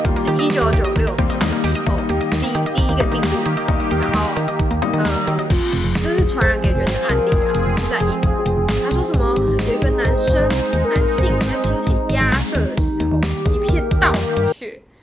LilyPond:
<<
  \new Staff \with { instrumentName = "Soft synth lead" } { \time 4/4 \key ees \mixolydian \tempo 4 = 132 g'2. r4 | r1 | r1 | f'4 aes'4 c''8 c''8 c''8 bes'8~ |
bes'4. aes'8 aes'4 aes'8. r16 | g'4 aes'4 c''4 c''8. bes'16~ | bes'8 c''2 r4. | ees'4 g'8 aes'8 bes'4 bes'4 | }
  \new Staff \with { instrumentName = "Synth arpeggio sound" } { \time 4/4 \key ees \mixolydian ees16 bes16 g'16 ees''16 ees16 bes16 g'16 ees''16 ees16 bes16 g'16 ees''16 ees16 bes16 g'16 ees''16 | ees16 bes16 g'16 ees''16 ees16 bes16 g'16 ees''16 ees16 bes16 g'16 ees''16 ees16 bes16 g'16 ees''16 | ees16 bes16 g'16 ees''16 ees16 bes16 g'16 ees''16 ees16 bes16 g'16 ees''16 ees16 bes16 g'16 ees''16 | r1 |
r1 | r1 | r1 | r1 | }
  \new Staff \with { instrumentName = "Analog synth pad" } { \time 4/4 \key ees \mixolydian << { <ees g'>1 | <ees g'>1~ | <ees g'>1 | <f aes'>1~ |
<f aes'>1 | <aes ees'>1~ | <aes ees'>1 | <ees g'>1 | } \\ { bes1 | bes1~ | bes1 | c'1~ |
c'1~ | c'1~ | c'1 | bes1 | } >> }
  \new Staff \with { instrumentName = "Grand piano" } { \time 4/4 \key ees \mixolydian r1 | r1 | r2 r8 ees''8 bes''4 | r1 |
r1 | r1 | r1 | r1 | }
  \new Staff \with { instrumentName = "Grand piano" } { \time 4/4 \key ees \mixolydian <g bes f'>4. r4 <g bes c'>8 <g bes ees'>8 r8 | <g bes ees'>4. r4 <g bes ees'>4 r8 | <g bes ees'>4. r4 <g bes ees'>4 r8 | r1 |
r1 | r1 | r1 | r1 | }
  \new Staff \with { instrumentName = "FM bass" } { \clef bass \time 4/4 \key ees \mixolydian ees,16 r16 ees16 r8 ees,16 ees,16 r16 ees,16 r16 ees,16 r16 ees,16 r16 ees,16 r16 | ees,16 r16 ees,16 r16 ees,16 r16 ees16 r8 ees,16 r16 ees16 ees,16 r16 ees16 r16 | ees,16 r16 ees,16 r16 ees,16 r16 ees16 r8 ees,16 r16 ees16 ees,16 r16 ees16 r16 | f,,16 r16 f,,16 f,,16 f,,16 r16 f,,16 r16 f,,16 r16 f,,16 f,,16 aes,,16 r16 c,16 r16 |
f,,16 r16 f,,16 f,,16 f,,16 r16 f,,16 r16 f,,16 r16 f,,16 f,,16 aes,,16 r16 c,16 r16 | aes,,16 r16 aes,,16 aes,,16 aes,,16 r16 aes,,16 r16 aes,,16 r16 aes,,16 aes,,16 c,16 r16 ees,16 r16 | aes,,16 r16 aes,,16 aes,,16 aes,,16 r16 aes,,16 r16 aes,,16 r16 aes,,16 aes,,16 c,16 r16 ees,16 r16 | ees,16 r16 ees,16 ees,16 ees,16 r16 ees,16 r16 ees,16 r16 ees,16 ees,16 f,16 r16 g,16 r16 | }
  \new DrumStaff \with { instrumentName = "Drums" } \drummode { \time 4/4 <hh bd>16 hh16 hh16 hh16 <hh sn>16 hh16 <hh bd>16 hh16 <hh bd>16 hh16 <hh bd>16 hh16 <hc hh sn>16 hh16 hho16 hh16 | <hh bd>16 hh16 hh16 hh16 <hh sn>16 hh16 hh16 hh16 <hh bd>16 hh16 <hh bd>16 hh16 <hh sn>16 hh16 hh16 hh16 | <hh bd>16 hh16 hh16 hh16 <hh sn>16 hh16 hh16 hh16 <hh bd>16 hh16 hh16 hh16 <hh sn>16 hh16 hh16 hh16 | <cymc hh bd>8 hh8 <hh sn>8 <hh bd>8 <hh bd>8 <hh bd>8 <hh sn>8 hh8 |
<hh bd>8 hh8 <hh sn>8 hh8 <hh bd>8 hh8 <hh sn>8 hh8 | <hh bd>8 hh8 <hh sn>8 <hh bd>8 <hh bd>8 <hh bd>8 <hh sn>8 hh8 | <hh bd>8 <hh bd>8 <hh sn>8 hh8 <hh bd>8 hh8 <hh sn>8 hh8 | <hh bd>8 hh8 <hh sn>8 <hh bd>8 <hh bd>8 <hh bd>8 <hh sn>8 hh8 | }
>>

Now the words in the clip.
是一九九六年的时候，第一第一个病例，然后呃，这是传染给人的案例啊，是在英国。他说什么？有一个男生男性在清洗鸭舍的时候，一片稻草屑